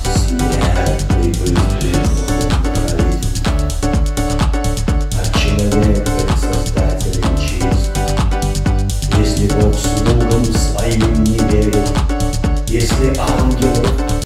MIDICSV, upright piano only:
0, 0, Header, 1, 2, 480
1, 0, Start_track
1, 0, Key_signature, 2, "major"
1, 0, Tempo, 472441
1, 158, Time_signature, 4, 2, 24, 8
1, 14465, End_track
2, 0, Start_track
2, 0, Title_t, "Upright piano"
2, 0, Program_c, 0, 0
2, 48, Note_on_c, 0, 55, 84
2, 48, Note_on_c, 0, 62, 72
2, 48, Note_on_c, 0, 67, 76
2, 48, Note_on_c, 0, 71, 73
2, 48, Note_on_c, 0, 78, 90
2, 372, Note_off_c, 0, 55, 0
2, 372, Note_off_c, 0, 62, 0
2, 372, Note_off_c, 0, 67, 0
2, 372, Note_off_c, 0, 71, 0
2, 372, Note_off_c, 0, 78, 0
2, 399, Note_on_c, 0, 55, 93
2, 399, Note_on_c, 0, 62, 81
2, 399, Note_on_c, 0, 67, 86
2, 399, Note_on_c, 0, 71, 79
2, 399, Note_on_c, 0, 78, 100
2, 573, Note_off_c, 0, 55, 0
2, 573, Note_off_c, 0, 62, 0
2, 573, Note_off_c, 0, 67, 0
2, 573, Note_off_c, 0, 71, 0
2, 573, Note_off_c, 0, 78, 0
2, 768, Note_on_c, 0, 55, 96
2, 768, Note_on_c, 0, 62, 92
2, 768, Note_on_c, 0, 67, 91
2, 768, Note_on_c, 0, 71, 90
2, 768, Note_on_c, 0, 78, 113
2, 931, Note_off_c, 0, 62, 0
2, 932, Note_off_c, 0, 55, 0
2, 932, Note_off_c, 0, 67, 0
2, 932, Note_off_c, 0, 71, 0
2, 932, Note_off_c, 0, 78, 0
2, 1119, Note_on_c, 0, 55, 96
2, 1119, Note_on_c, 0, 62, 90
2, 1119, Note_on_c, 0, 67, 92
2, 1119, Note_on_c, 0, 71, 88
2, 1119, Note_on_c, 0, 78, 109
2, 1232, Note_off_c, 0, 71, 0
2, 1233, Note_off_c, 0, 55, 0
2, 1233, Note_off_c, 0, 62, 0
2, 1233, Note_off_c, 0, 67, 0
2, 1233, Note_off_c, 0, 78, 0
2, 1598, Note_on_c, 0, 55, 90
2, 1598, Note_on_c, 0, 62, 90
2, 1598, Note_on_c, 0, 67, 82
2, 1598, Note_on_c, 0, 71, 86
2, 1599, Note_on_c, 0, 76, 97
2, 1773, Note_off_c, 0, 55, 0
2, 1773, Note_off_c, 0, 62, 0
2, 1773, Note_off_c, 0, 67, 0
2, 1773, Note_off_c, 0, 71, 0
2, 1773, Note_off_c, 0, 76, 0
2, 1967, Note_on_c, 0, 50, 78
2, 1967, Note_on_c, 0, 62, 72
2, 1967, Note_on_c, 0, 69, 76
2, 1967, Note_on_c, 0, 73, 78
2, 1967, Note_on_c, 0, 78, 89
2, 2291, Note_off_c, 0, 50, 0
2, 2291, Note_off_c, 0, 62, 0
2, 2291, Note_off_c, 0, 69, 0
2, 2291, Note_off_c, 0, 78, 0
2, 2292, Note_off_c, 0, 73, 0
2, 2317, Note_on_c, 0, 50, 90
2, 2317, Note_on_c, 0, 69, 88
2, 2318, Note_on_c, 0, 62, 85
2, 2318, Note_on_c, 0, 73, 82
2, 2318, Note_on_c, 0, 78, 98
2, 2493, Note_off_c, 0, 50, 0
2, 2493, Note_off_c, 0, 62, 0
2, 2493, Note_off_c, 0, 69, 0
2, 2493, Note_off_c, 0, 73, 0
2, 2493, Note_off_c, 0, 78, 0
2, 2687, Note_on_c, 0, 50, 101
2, 2687, Note_on_c, 0, 62, 88
2, 2687, Note_on_c, 0, 69, 88
2, 2687, Note_on_c, 0, 73, 90
2, 2687, Note_on_c, 0, 78, 108
2, 2851, Note_off_c, 0, 50, 0
2, 2851, Note_off_c, 0, 62, 0
2, 2851, Note_off_c, 0, 69, 0
2, 2851, Note_off_c, 0, 73, 0
2, 2851, Note_off_c, 0, 78, 0
2, 3038, Note_on_c, 0, 50, 97
2, 3038, Note_on_c, 0, 62, 91
2, 3038, Note_on_c, 0, 69, 95
2, 3038, Note_on_c, 0, 73, 95
2, 3038, Note_on_c, 0, 78, 111
2, 3152, Note_off_c, 0, 50, 0
2, 3152, Note_off_c, 0, 62, 0
2, 3152, Note_off_c, 0, 69, 0
2, 3152, Note_off_c, 0, 73, 0
2, 3152, Note_off_c, 0, 78, 0
2, 3518, Note_on_c, 0, 50, 93
2, 3518, Note_on_c, 0, 62, 87
2, 3518, Note_on_c, 0, 69, 87
2, 3518, Note_on_c, 0, 73, 87
2, 3518, Note_on_c, 0, 76, 104
2, 3693, Note_off_c, 0, 50, 0
2, 3693, Note_off_c, 0, 62, 0
2, 3693, Note_off_c, 0, 69, 0
2, 3693, Note_off_c, 0, 73, 0
2, 3693, Note_off_c, 0, 76, 0
2, 3887, Note_on_c, 0, 50, 84
2, 3887, Note_on_c, 0, 62, 76
2, 3887, Note_on_c, 0, 69, 77
2, 3887, Note_on_c, 0, 73, 75
2, 3887, Note_on_c, 0, 78, 87
2, 4211, Note_off_c, 0, 50, 0
2, 4211, Note_off_c, 0, 62, 0
2, 4211, Note_off_c, 0, 69, 0
2, 4211, Note_off_c, 0, 73, 0
2, 4211, Note_off_c, 0, 78, 0
2, 4238, Note_on_c, 0, 50, 93
2, 4238, Note_on_c, 0, 62, 84
2, 4238, Note_on_c, 0, 69, 83
2, 4238, Note_on_c, 0, 73, 85
2, 4238, Note_on_c, 0, 78, 106
2, 4413, Note_off_c, 0, 50, 0
2, 4413, Note_off_c, 0, 62, 0
2, 4413, Note_off_c, 0, 69, 0
2, 4413, Note_off_c, 0, 73, 0
2, 4413, Note_off_c, 0, 78, 0
2, 4607, Note_on_c, 0, 50, 100
2, 4607, Note_on_c, 0, 62, 89
2, 4607, Note_on_c, 0, 69, 88
2, 4607, Note_on_c, 0, 73, 87
2, 4607, Note_on_c, 0, 78, 108
2, 4771, Note_off_c, 0, 50, 0
2, 4771, Note_off_c, 0, 62, 0
2, 4771, Note_off_c, 0, 69, 0
2, 4771, Note_off_c, 0, 73, 0
2, 4771, Note_off_c, 0, 78, 0
2, 4957, Note_on_c, 0, 69, 91
2, 4958, Note_on_c, 0, 50, 98
2, 4958, Note_on_c, 0, 62, 93
2, 4958, Note_on_c, 0, 73, 90
2, 4958, Note_on_c, 0, 78, 105
2, 5072, Note_off_c, 0, 50, 0
2, 5072, Note_off_c, 0, 62, 0
2, 5072, Note_off_c, 0, 69, 0
2, 5072, Note_off_c, 0, 73, 0
2, 5072, Note_off_c, 0, 78, 0
2, 5438, Note_on_c, 0, 50, 93
2, 5438, Note_on_c, 0, 62, 83
2, 5438, Note_on_c, 0, 69, 84
2, 5438, Note_on_c, 0, 73, 83
2, 5438, Note_on_c, 0, 76, 108
2, 5613, Note_off_c, 0, 50, 0
2, 5613, Note_off_c, 0, 62, 0
2, 5613, Note_off_c, 0, 69, 0
2, 5613, Note_off_c, 0, 73, 0
2, 5613, Note_off_c, 0, 76, 0
2, 5807, Note_on_c, 0, 50, 81
2, 5807, Note_on_c, 0, 62, 77
2, 5807, Note_on_c, 0, 69, 73
2, 5807, Note_on_c, 0, 72, 76
2, 5807, Note_on_c, 0, 78, 92
2, 6131, Note_off_c, 0, 50, 0
2, 6131, Note_off_c, 0, 62, 0
2, 6131, Note_off_c, 0, 69, 0
2, 6131, Note_off_c, 0, 72, 0
2, 6131, Note_off_c, 0, 78, 0
2, 6158, Note_on_c, 0, 50, 90
2, 6158, Note_on_c, 0, 69, 84
2, 6158, Note_on_c, 0, 72, 86
2, 6159, Note_on_c, 0, 62, 81
2, 6159, Note_on_c, 0, 78, 106
2, 6333, Note_off_c, 0, 50, 0
2, 6333, Note_off_c, 0, 62, 0
2, 6333, Note_off_c, 0, 69, 0
2, 6333, Note_off_c, 0, 72, 0
2, 6333, Note_off_c, 0, 78, 0
2, 6528, Note_on_c, 0, 50, 95
2, 6528, Note_on_c, 0, 62, 89
2, 6528, Note_on_c, 0, 69, 92
2, 6528, Note_on_c, 0, 72, 93
2, 6528, Note_on_c, 0, 78, 109
2, 6692, Note_off_c, 0, 50, 0
2, 6692, Note_off_c, 0, 62, 0
2, 6692, Note_off_c, 0, 69, 0
2, 6692, Note_off_c, 0, 72, 0
2, 6692, Note_off_c, 0, 78, 0
2, 6879, Note_on_c, 0, 50, 98
2, 6879, Note_on_c, 0, 62, 92
2, 6879, Note_on_c, 0, 69, 88
2, 6879, Note_on_c, 0, 72, 92
2, 6879, Note_on_c, 0, 78, 109
2, 6992, Note_off_c, 0, 62, 0
2, 6993, Note_off_c, 0, 50, 0
2, 6993, Note_off_c, 0, 69, 0
2, 6993, Note_off_c, 0, 72, 0
2, 6993, Note_off_c, 0, 78, 0
2, 7359, Note_on_c, 0, 50, 96
2, 7359, Note_on_c, 0, 62, 85
2, 7359, Note_on_c, 0, 69, 88
2, 7359, Note_on_c, 0, 72, 87
2, 7359, Note_on_c, 0, 76, 104
2, 7533, Note_off_c, 0, 62, 0
2, 7533, Note_off_c, 0, 69, 0
2, 7533, Note_off_c, 0, 72, 0
2, 7533, Note_off_c, 0, 76, 0
2, 7534, Note_off_c, 0, 50, 0
2, 7728, Note_on_c, 0, 55, 80
2, 7728, Note_on_c, 0, 62, 74
2, 7728, Note_on_c, 0, 67, 74
2, 7728, Note_on_c, 0, 71, 74
2, 7728, Note_on_c, 0, 78, 87
2, 8052, Note_off_c, 0, 55, 0
2, 8052, Note_off_c, 0, 62, 0
2, 8052, Note_off_c, 0, 67, 0
2, 8052, Note_off_c, 0, 71, 0
2, 8052, Note_off_c, 0, 78, 0
2, 8078, Note_on_c, 0, 55, 91
2, 8078, Note_on_c, 0, 62, 84
2, 8078, Note_on_c, 0, 67, 84
2, 8078, Note_on_c, 0, 71, 84
2, 8078, Note_on_c, 0, 78, 101
2, 8253, Note_off_c, 0, 55, 0
2, 8253, Note_off_c, 0, 62, 0
2, 8253, Note_off_c, 0, 67, 0
2, 8253, Note_off_c, 0, 71, 0
2, 8253, Note_off_c, 0, 78, 0
2, 8447, Note_on_c, 0, 55, 98
2, 8447, Note_on_c, 0, 62, 93
2, 8447, Note_on_c, 0, 67, 95
2, 8447, Note_on_c, 0, 71, 91
2, 8447, Note_on_c, 0, 78, 110
2, 8611, Note_off_c, 0, 55, 0
2, 8611, Note_off_c, 0, 62, 0
2, 8611, Note_off_c, 0, 67, 0
2, 8611, Note_off_c, 0, 71, 0
2, 8611, Note_off_c, 0, 78, 0
2, 8798, Note_on_c, 0, 55, 101
2, 8798, Note_on_c, 0, 62, 90
2, 8798, Note_on_c, 0, 67, 88
2, 8798, Note_on_c, 0, 71, 92
2, 8798, Note_on_c, 0, 78, 112
2, 8912, Note_off_c, 0, 55, 0
2, 8912, Note_off_c, 0, 62, 0
2, 8912, Note_off_c, 0, 67, 0
2, 8912, Note_off_c, 0, 71, 0
2, 8912, Note_off_c, 0, 78, 0
2, 9278, Note_on_c, 0, 55, 95
2, 9278, Note_on_c, 0, 62, 87
2, 9278, Note_on_c, 0, 67, 88
2, 9278, Note_on_c, 0, 71, 83
2, 9278, Note_on_c, 0, 76, 101
2, 9453, Note_off_c, 0, 55, 0
2, 9453, Note_off_c, 0, 62, 0
2, 9453, Note_off_c, 0, 67, 0
2, 9453, Note_off_c, 0, 71, 0
2, 9453, Note_off_c, 0, 76, 0
2, 9647, Note_on_c, 0, 50, 79
2, 9647, Note_on_c, 0, 62, 75
2, 9648, Note_on_c, 0, 69, 77
2, 9648, Note_on_c, 0, 73, 72
2, 9648, Note_on_c, 0, 78, 92
2, 9972, Note_off_c, 0, 50, 0
2, 9972, Note_off_c, 0, 62, 0
2, 9972, Note_off_c, 0, 69, 0
2, 9972, Note_off_c, 0, 73, 0
2, 9972, Note_off_c, 0, 78, 0
2, 9998, Note_on_c, 0, 50, 93
2, 9998, Note_on_c, 0, 62, 82
2, 9998, Note_on_c, 0, 69, 86
2, 9998, Note_on_c, 0, 73, 85
2, 9998, Note_on_c, 0, 78, 101
2, 10173, Note_off_c, 0, 50, 0
2, 10173, Note_off_c, 0, 62, 0
2, 10173, Note_off_c, 0, 69, 0
2, 10173, Note_off_c, 0, 73, 0
2, 10173, Note_off_c, 0, 78, 0
2, 10367, Note_on_c, 0, 50, 96
2, 10367, Note_on_c, 0, 62, 94
2, 10367, Note_on_c, 0, 69, 87
2, 10367, Note_on_c, 0, 73, 88
2, 10367, Note_on_c, 0, 78, 106
2, 10531, Note_off_c, 0, 50, 0
2, 10531, Note_off_c, 0, 62, 0
2, 10531, Note_off_c, 0, 69, 0
2, 10531, Note_off_c, 0, 73, 0
2, 10531, Note_off_c, 0, 78, 0
2, 10718, Note_on_c, 0, 50, 97
2, 10718, Note_on_c, 0, 62, 90
2, 10718, Note_on_c, 0, 69, 92
2, 10719, Note_on_c, 0, 73, 93
2, 10719, Note_on_c, 0, 78, 113
2, 10832, Note_off_c, 0, 50, 0
2, 10832, Note_off_c, 0, 62, 0
2, 10832, Note_off_c, 0, 69, 0
2, 10832, Note_off_c, 0, 73, 0
2, 10832, Note_off_c, 0, 78, 0
2, 11198, Note_on_c, 0, 50, 93
2, 11198, Note_on_c, 0, 62, 85
2, 11198, Note_on_c, 0, 69, 91
2, 11198, Note_on_c, 0, 73, 85
2, 11198, Note_on_c, 0, 76, 102
2, 11373, Note_off_c, 0, 50, 0
2, 11373, Note_off_c, 0, 62, 0
2, 11373, Note_off_c, 0, 69, 0
2, 11373, Note_off_c, 0, 73, 0
2, 11373, Note_off_c, 0, 76, 0
2, 11567, Note_on_c, 0, 50, 86
2, 11567, Note_on_c, 0, 62, 72
2, 11567, Note_on_c, 0, 69, 74
2, 11567, Note_on_c, 0, 73, 75
2, 11567, Note_on_c, 0, 78, 90
2, 11891, Note_off_c, 0, 50, 0
2, 11891, Note_off_c, 0, 62, 0
2, 11891, Note_off_c, 0, 69, 0
2, 11891, Note_off_c, 0, 73, 0
2, 11891, Note_off_c, 0, 78, 0
2, 11918, Note_on_c, 0, 50, 90
2, 11918, Note_on_c, 0, 62, 82
2, 11918, Note_on_c, 0, 69, 84
2, 11918, Note_on_c, 0, 73, 87
2, 11918, Note_on_c, 0, 78, 105
2, 12093, Note_off_c, 0, 50, 0
2, 12093, Note_off_c, 0, 62, 0
2, 12093, Note_off_c, 0, 69, 0
2, 12093, Note_off_c, 0, 73, 0
2, 12093, Note_off_c, 0, 78, 0
2, 12287, Note_on_c, 0, 62, 91
2, 12287, Note_on_c, 0, 69, 88
2, 12287, Note_on_c, 0, 73, 91
2, 12287, Note_on_c, 0, 78, 113
2, 12288, Note_on_c, 0, 50, 97
2, 12451, Note_off_c, 0, 50, 0
2, 12451, Note_off_c, 0, 62, 0
2, 12451, Note_off_c, 0, 69, 0
2, 12451, Note_off_c, 0, 73, 0
2, 12451, Note_off_c, 0, 78, 0
2, 12638, Note_on_c, 0, 50, 104
2, 12638, Note_on_c, 0, 62, 89
2, 12638, Note_on_c, 0, 69, 92
2, 12638, Note_on_c, 0, 73, 91
2, 12638, Note_on_c, 0, 78, 112
2, 12752, Note_off_c, 0, 50, 0
2, 12752, Note_off_c, 0, 62, 0
2, 12752, Note_off_c, 0, 69, 0
2, 12752, Note_off_c, 0, 73, 0
2, 12752, Note_off_c, 0, 78, 0
2, 13118, Note_on_c, 0, 50, 92
2, 13118, Note_on_c, 0, 62, 86
2, 13118, Note_on_c, 0, 69, 87
2, 13118, Note_on_c, 0, 73, 88
2, 13118, Note_on_c, 0, 76, 104
2, 13293, Note_off_c, 0, 50, 0
2, 13293, Note_off_c, 0, 62, 0
2, 13293, Note_off_c, 0, 69, 0
2, 13293, Note_off_c, 0, 73, 0
2, 13293, Note_off_c, 0, 76, 0
2, 13488, Note_on_c, 0, 50, 82
2, 13488, Note_on_c, 0, 62, 73
2, 13488, Note_on_c, 0, 69, 77
2, 13488, Note_on_c, 0, 72, 75
2, 13488, Note_on_c, 0, 78, 92
2, 13812, Note_off_c, 0, 50, 0
2, 13812, Note_off_c, 0, 62, 0
2, 13812, Note_off_c, 0, 69, 0
2, 13812, Note_off_c, 0, 72, 0
2, 13812, Note_off_c, 0, 78, 0
2, 13838, Note_on_c, 0, 62, 84
2, 13839, Note_on_c, 0, 50, 93
2, 13839, Note_on_c, 0, 69, 83
2, 13839, Note_on_c, 0, 72, 86
2, 13839, Note_on_c, 0, 78, 100
2, 14013, Note_off_c, 0, 50, 0
2, 14013, Note_off_c, 0, 62, 0
2, 14013, Note_off_c, 0, 69, 0
2, 14013, Note_off_c, 0, 72, 0
2, 14013, Note_off_c, 0, 78, 0
2, 14207, Note_on_c, 0, 50, 96
2, 14207, Note_on_c, 0, 62, 87
2, 14207, Note_on_c, 0, 69, 88
2, 14207, Note_on_c, 0, 72, 94
2, 14207, Note_on_c, 0, 78, 107
2, 14371, Note_off_c, 0, 50, 0
2, 14371, Note_off_c, 0, 62, 0
2, 14371, Note_off_c, 0, 69, 0
2, 14371, Note_off_c, 0, 72, 0
2, 14371, Note_off_c, 0, 78, 0
2, 14465, End_track
0, 0, End_of_file